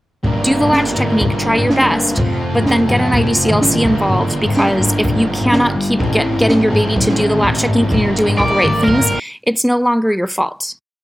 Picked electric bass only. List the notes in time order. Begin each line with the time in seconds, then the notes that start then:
0.24 G1
0.48 G1
0.72 G1
0.95 G1
1.21 G1
1.68 G1
1.92 G1
2.18 F1
2.64 F1
2.88 F1
3.13 F1
3.37 F1
3.61 A1
3.85 G1
4.09 G1
4.32 G1
4.56 G1
4.80 G1
5.05 G1
5.52 G1
5.75 G1
6.00 A1
6.48 A1
6.72 A1
6.96 A1
7.20 A1
7.44 A1
7.92 G1
8.40 G1
8.63 G1
8.87 G1
9.11 G1